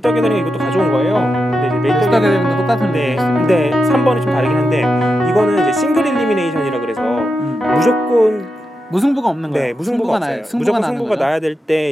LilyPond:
<<
  \new Staff \with { instrumentName = "Grand piano" } { \time 5/4 \key b \major \tempo 4 = 158 dis'8 cis'4 cis'8 dis'4 b8 b8 fis'8 dis'8 | fis'8 dis'8 cis'8 cis'4 cis'4 b8 dis'4 | dis'8 cis'4 cis'8 dis'4 b8 b8 fis'8 dis'8 | fis'8 dis'8 cis'8 cis'4 cis'4 b8 dis'4 |
<b dis' fis' b'>1~ <b dis' fis' b'>4~ | <b dis' fis' b'>1~ <b dis' fis' b'>4 | }
  \new Staff \with { instrumentName = "Bass clarinet" } { \clef bass \time 5/4 \key b \major b,1~ b,4~ | b,1~ b,4 | b,1~ b,4 | r1 r4 |
r1 r4 | r1 r4 | }
>>